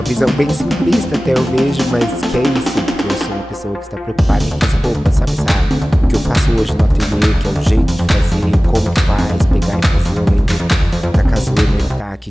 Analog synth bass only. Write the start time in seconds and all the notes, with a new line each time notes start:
0.06 D2
0.17 D2
0.38 D2
0.49 D2
0.60 D2
0.82 F2
0.93 F2
1.03 F2
1.25 F2
1.36 F2
1.47 F2
1.69 F2
1.80 F2
1.91 F2
2.12 F2
2.23 F2
2.34 F2
2.56 F2
2.67 F2
2.77 F2
2.99 F2
3.10 F2
3.21 F2
4.29 D2
4.40 D2
4.51 D2
4.73 D2
4.84 D2
4.95 D2
5.16 D2
5.27 D2
5.38 D2
5.60 D2
5.71 D2
5.82 D2
6.03 D2
6.14 D2
6.25 D2
6.47 D2
6.58 D2
6.69 D2
6.90 D2
7.01 D2
7.12 D2
7.34 D2
7.45 D2
7.56 D2
7.77 F2
7.88 F2
7.99 F2
8.21 F2
8.32 F2
8.42 F2
8.64 F2
8.75 F2
8.86 F2
9.08 F2
9.19 F2
9.29 F2
9.51 F2
9.62 F2
9.73 F2
9.95 F2
10.06 F2
10.16 F2
10.38 F1
10.49 F2
10.60 F2
10.82 F2
10.92 F2
11.03 F2
11.25 C2
11.36 C2
11.47 C2
11.69 C2
11.79 C2
11.90 C2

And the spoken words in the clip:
visão bem simplista, até eu vejo, mas que é isso. Tipo, eu sou uma pessoa que está preocupada em fazer roupa, sabe? Sabe? O que eu faço hoje no ateliê, que é o jeito de fazer, como faz, pegar e fazer. Eu lembro da Kazue Noritake,